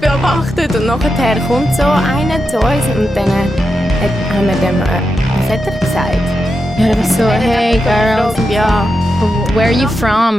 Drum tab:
HH |o---o---o---o---|o---o---o---o---|o---o---o---o---|o---o---o---o---|
SD |----o----o--o---|----o----o--o---|----o-------o---|----o----o--o---|
BD |o-----o----o----|o-----o-o-----o-|o-----o----o----|o-----o----o----|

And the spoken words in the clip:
beobachtet und nachher kommt so einer zu uns und dann äh, hat, haben wir dem, äh, was hat er gesagt? Ja, so, Er hat hey einfach girls. ja. Von where are you from,